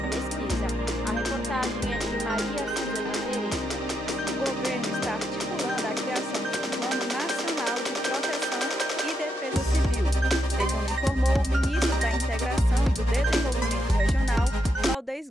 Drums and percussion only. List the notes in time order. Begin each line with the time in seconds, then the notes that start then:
0.12 snare, closed hi-hat
0.31 closed hi-hat
0.50 snare, closed hi-hat
0.69 closed hi-hat
0.88 snare, closed hi-hat
1.07 closed hi-hat
1.26 snare, closed hi-hat
1.45 closed hi-hat
1.63 snare, closed hi-hat
1.82 closed hi-hat
2.01 snare, closed hi-hat
2.20 closed hi-hat
2.39 snare, closed hi-hat
2.58 closed hi-hat
2.77 snare, closed hi-hat
2.96 closed hi-hat
3.14 snare, closed hi-hat
3.33 closed hi-hat
3.52 snare, closed hi-hat
3.71 snare, closed hi-hat
3.90 snare, closed hi-hat
4.09 snare, open hi-hat
4.28 snare, closed hi-hat
4.46 snare, closed hi-hat
4.65 snare, closed hi-hat
4.84 snare, closed hi-hat
5.03 snare, closed hi-hat
5.22 snare, closed hi-hat
5.41 snare, closed hi-hat
5.60 snare, open hi-hat
5.79 snare, closed hi-hat
5.97 snare, closed hi-hat
6.16 snare, closed hi-hat
6.35 snare, closed hi-hat
6.54 snare, closed hi-hat
6.64 snare
6.73 snare, closed hi-hat
6.83 snare
6.92 snare, closed hi-hat
7.01 snare
7.11 snare, open hi-hat
7.20 snare
7.29 snare, closed hi-hat
7.39 snare
7.48 snare, closed hi-hat
7.58 snare
7.67 snare, closed hi-hat
7.77 snare
7.86 snare, closed hi-hat
7.96 snare
8.05 snare, closed hi-hat
8.15 snare
8.24 snare, closed hi-hat
8.34 snare
8.43 snare, closed hi-hat
8.52 snare
8.62 snare, open hi-hat
8.71 snare
8.80 snare, closed hi-hat
8.90 snare
8.99 snare, closed hi-hat
9.09 snare
9.56 kick, closed hi-hat, crash
9.75 closed hi-hat
9.85 kick
9.94 closed hi-hat
10.12 closed hi-hat
10.31 snare, closed hi-hat
10.50 closed hi-hat
10.69 closed hi-hat
10.88 open hi-hat
11.07 kick, closed hi-hat
11.26 closed hi-hat
11.35 kick
11.45 closed hi-hat
11.63 kick, closed hi-hat
11.82 snare, closed hi-hat
12.01 closed hi-hat
12.20 closed hi-hat
12.39 open hi-hat
12.58 kick, closed hi-hat
12.77 closed hi-hat
12.86 kick
12.96 closed hi-hat
13.14 closed hi-hat
13.33 snare, closed hi-hat
13.52 closed hi-hat
13.71 closed hi-hat
13.90 open hi-hat
14.09 kick, closed hi-hat
14.28 closed hi-hat
14.37 kick
14.46 closed hi-hat
14.65 kick, closed hi-hat
14.84 snare, closed hi-hat